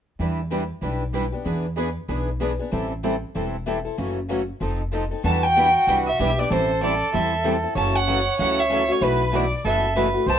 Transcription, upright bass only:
0.19 0.70 E2 medium
0.82 1.33 B1 medium
1.45 1.96 E2 medium
2.09 2.59 B1 medium
2.73 3.23 A1 medium
3.35 3.86 E1 medium
3.98 4.49 F#1 medium
4.61 5.11 F1 medium
5.24 5.74 E2 medium
5.87 6.14 C2 medium
6.19 6.46 B1 medium
6.50 7.01 A1 medium
7.14 7.64 E2 medium
7.75 8.26 F#1 medium
8.39 8.90 C#2 medium
9.01 9.52 B1 medium
9.65 10.15 F#1 medium
10.26 10.38 C2 medium

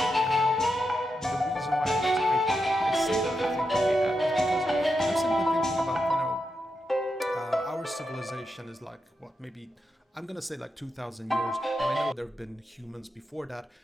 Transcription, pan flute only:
0.00 0.13 B5 loud
0.14 0.28 A5 medium
0.30 0.59 A5 loud
0.62 1.05 B5 medium
1.87 2.01 A5 medium
2.02 2.17 F#5 loud
2.18 2.48 A5 loud
2.47 2.62 G5 loud
2.62 2.93 G5 medium
2.91 3.09 E5 medium
3.07 3.23 A4 medium
3.23 3.29 B4 medium
3.38 3.46 B4 medium
3.70 4.16 D5 medium
4.19 4.36 D#5 medium
4.35 4.69 F#5 medium
4.67 4.84 D5 medium
4.83 5.01 D#5 medium
4.99 5.95 E5 medium
11.63 11.80 C5 medium
11.78 11.94 D5 medium
11.94 12.12 E5 medium

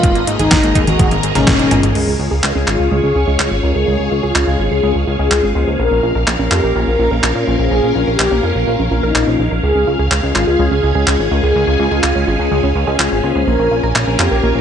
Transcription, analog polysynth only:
0.00 0.29 F4 loud
0.39 0.77 D#4 medium
0.87 1.06 F#4 medium
1.35 1.86 C#4 loud
1.95 2.24 G#4 medium
2.68 2.96 F4 medium
3.04 3.32 G#4 medium
3.76 4.13 G#4 medium
4.24 4.61 F4 medium
4.72 4.90 G#4 medium
5.20 5.70 G#4 medium
5.79 6.08 A#4 medium
6.51 6.80 G4 medium
6.88 7.16 A#4 medium
7.59 7.97 G#4 medium
8.07 8.45 G4 medium
8.55 8.74 F4 medium
9.03 9.54 D#4 medium
9.63 9.92 G#4 loud
10.35 10.64 F4 medium
10.71 11.00 G#4 medium
11.43 11.81 G#4 medium
11.92 12.29 F4 medium
12.40 12.58 G#4 medium
12.87 13.38 G#4 medium
13.47 13.76 A#4 loud
14.19 14.48 G4 medium
14.56 14.60 A#4 medium

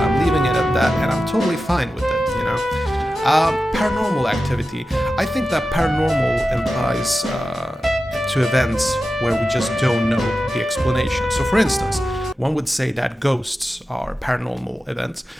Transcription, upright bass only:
0.09 0.63 G1 medium
0.67 0.94 E1 medium
0.97 1.24 A1 medium
1.98 2.25 G1 medium
2.28 2.55 G1 medium
2.71 2.98 D2 medium
3.00 3.41 G1 medium
3.44 3.85 G1 medium
3.88 4.02 G2 medium
4.18 4.32 G1 medium
4.32 4.59 F#1 medium
4.91 5.04 E1 medium
5.05 5.75 E1 medium
5.78 5.92 E1 medium
5.94 6.48 G1 medium
6.52 6.79 E1 medium
6.81 7.08 A1 medium
7.83 8.11 G1 medium
8.13 8.40 G1 medium
8.57 8.84 D2 medium
8.86 9.27 G1 medium
9.30 9.71 G1 medium
9.75 9.88 G2 medium
10.03 10.17 G1 medium
10.18 10.45 G1 medium
10.77 10.91 E1 medium
10.92 11.62 E1 medium
11.65 11.79 E1 medium
11.81 12.32 G1 medium

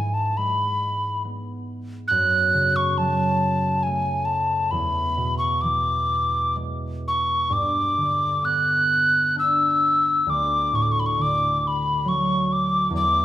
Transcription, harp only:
0.00 2.15 G#2 medium
0.00 2.15 E3 soft
0.00 0.68 C#4 soft
0.00 1.27 E4 soft
0.38 2.15 G#3 soft
1.25 4.35 B3 soft
2.11 4.78 F#2 medium
2.54 4.78 C#3 soft
2.98 4.78 F#3 soft
3.86 6.62 A3 soft
4.72 7.57 E2 medium
5.17 7.57 B2 soft
5.63 7.57 E3 soft
6.56 7.57 G#3 soft
7.50 10.32 G2 soft
7.97 10.32 D3 soft
8.42 11.53 B3 soft
9.35 12.15 D4 soft
10.27 12.96 D2 medium
10.72 11.23 A2 soft
11.18 12.96 D3 soft
12.05 12.96 F#3 soft
12.90 13.25 E2 medium

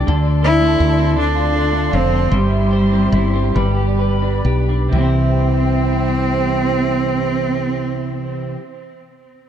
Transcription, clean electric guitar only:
0.00 0.14 G3 medium
0.00 0.97 D4 medium
0.00 0.14 G4 medium
0.07 1.15 D3 medium
0.07 0.42 A4 medium
0.43 1.15 A4 medium
0.61 1.71 A3 medium
0.98 2.11 C4 medium
1.16 2.39 D3 medium
1.16 1.53 A4 medium
1.35 1.90 F4 medium
1.54 2.31 A4 medium
1.72 2.31 A3 medium
1.92 2.39 F4 medium
2.12 2.39 C4 medium
2.31 3.54 G3 medium
2.31 2.70 C5 medium
2.50 3.12 E4 medium
2.71 3.54 C5 medium
2.92 3.32 C4 medium
3.13 3.64 E4 medium
3.34 3.63 C4 medium
3.55 4.95 G3 medium
3.55 3.98 B4 medium
3.77 4.45 G4 medium
3.99 5.02 B4 medium
4.22 4.68 D4 medium
4.46 5.01 G4 medium
4.69 4.98 D4 medium
4.89 8.54 C3 medium
4.89 8.58 E3 medium
4.96 8.61 G3 medium
4.96 8.64 C4 medium
5.01 8.67 E4 medium
5.01 8.70 C5 medium

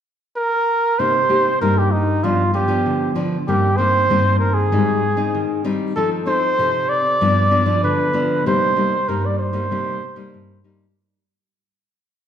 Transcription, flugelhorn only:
0.37 1.01 A#4 loud
0.99 1.61 C5 loud
1.61 1.80 A#4 medium
1.79 1.93 G4 medium
1.92 2.25 D#4 medium
2.24 2.54 F4 medium
2.54 3.12 G4 medium
3.48 3.79 G4 medium
3.78 4.39 C5 loud
4.40 4.55 A#4 medium
4.54 5.64 G#4 medium
5.96 6.10 A4 medium
6.27 6.91 C5 loud
6.89 7.83 D5 medium
7.84 8.42 B4 medium
8.47 9.10 C5 medium
9.09 9.27 A#4 medium
9.26 9.38 D5 medium
9.39 10.60 C5 medium

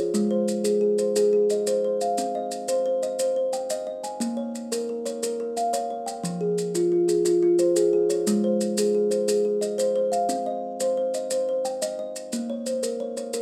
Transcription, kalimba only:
0.00 0.31 G#4 medium
0.00 0.31 C#5 medium
0.14 0.48 G#3 medium
0.31 0.82 C5 medium
0.64 0.80 G#4 medium
0.81 1.15 G#4 medium
0.98 1.50 C5 medium
1.16 1.32 G#4 medium
1.33 1.84 G#4 medium
1.51 2.01 D#5 medium
1.67 1.83 C5 medium
1.84 2.35 C5 medium
2.01 2.35 F5 medium
2.18 2.52 C4 medium
2.35 2.86 D#5 medium
2.68 2.84 C5 medium
2.86 3.18 C5 medium
3.03 3.53 D#5 medium
3.19 3.35 C5 medium
3.36 3.87 C5 medium
3.53 4.04 G5 medium
3.70 3.86 D#5 medium
3.87 4.38 D#5 medium
4.04 4.38 G#5 medium
4.20 4.54 A#3 medium
4.37 4.88 C#5 medium
4.72 4.88 A#4 medium
4.89 5.22 A#4 medium
5.06 5.56 C#5 medium
5.23 5.39 A#4 medium
5.40 5.90 A#4 medium
5.57 6.07 F5 medium
5.73 5.89 C#5 medium
5.90 6.41 C#5 medium
6.06 6.41 G5 medium
6.24 6.58 F3 medium
6.41 6.91 G#4 medium
6.75 6.91 F4 medium
6.92 7.24 F4 medium
7.08 7.59 G#4 medium
7.25 7.41 F4 medium
7.43 7.93 F4 medium
7.59 8.10 C5 medium
7.76 7.92 G#4 medium
7.93 8.44 G#4 medium
8.10 8.44 C#5 medium
8.27 8.61 G#3 loud
8.44 8.95 C5 medium
8.78 8.93 G#4 medium
8.95 9.27 G#4 medium
9.11 9.62 C5 medium
9.28 9.44 G#4 medium
9.45 9.96 G#4 medium
9.61 10.12 D#5 medium
9.78 9.94 C5 medium
9.96 10.46 C5 medium
10.12 10.46 F5 medium
10.29 10.63 C4 loud
10.46 10.97 D#5 medium
10.81 10.96 C5 medium
10.97 11.30 C5 medium
11.15 11.65 D#5 medium
11.31 11.48 C5 medium
11.49 11.99 C5 medium
11.65 12.15 G5 medium
11.82 11.98 D#5 medium
11.99 12.49 D#5 medium
12.33 12.66 A#3 medium
12.50 12.99 C#5 medium
12.66 13.17 C5 medium
12.83 13.17 A#4 medium
13.00 13.16 C#5 medium
13.17 13.42 C#5 medium
13.34 13.42 A#4 medium

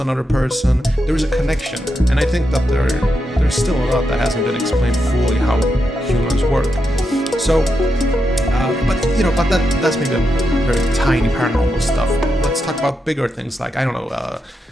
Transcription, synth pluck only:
0.30 0.45 D#4 medium
0.51 0.60 B4 loud
0.85 0.94 E5 medium
0.98 1.18 G#4 medium
1.19 1.29 D#4 medium
1.32 1.48 B4 loud
1.66 1.82 E5 medium
1.87 1.99 G#4 medium
2.00 2.16 D#4 medium
2.21 2.31 B4 medium
2.55 2.65 E5 medium
2.68 2.88 G#4 medium
2.89 2.99 D#4 medium
3.02 3.18 B4 loud
3.36 3.52 E5 medium
3.58 3.70 G#4 medium
3.71 3.86 D#4 medium
3.92 4.01 B4 loud
4.26 4.35 E5 medium
4.39 4.59 G#4 medium
4.60 4.69 D#4 medium
4.73 4.89 B4 loud
5.07 5.23 E5 medium
5.28 5.40 G#4 medium
5.41 5.57 D#4 medium
5.62 5.72 B4 medium
5.96 6.06 E5 medium
6.09 6.29 F#4 medium
6.30 6.40 C#4 medium
6.43 6.59 A#4 medium
6.77 6.93 E5 medium
6.98 7.11 F#4 medium
7.11 7.27 C#4 medium
7.33 7.42 A#4 loud
7.67 7.76 E5 medium
7.80 8.00 F#4 medium
8.01 8.10 C#4 medium
8.13 8.29 A#4 loud
8.48 8.63 E5 medium
8.69 8.81 F#4 medium
8.82 8.98 C#4 medium
9.03 9.13 A#4 loud
9.37 9.47 E5 medium
9.50 9.70 F#4 medium
9.71 9.81 C#4 medium
9.84 10.00 A#4 loud
10.18 10.38 E4 medium
10.39 10.45 F#4 medium
10.52 10.68 C#4 medium
10.74 10.86 A#4 medium
11.08 11.17 E4 medium
11.20 11.41 G#4 medium
11.42 11.51 D#4 medium
11.55 11.70 B4 loud
11.89 12.04 E5 medium
12.10 12.22 G#4 medium
12.23 12.38 D#4 medium
12.44 12.53 B4 loud
12.78 12.88 E5 medium

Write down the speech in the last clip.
another person. There's a connection there. And I think that there there's still a lot that hasn't been explained fully how humans work. So, uh, but you know, but that that's maybe a very tiny paranormal stuff. Let's talk about bigger things like I don't know, uh,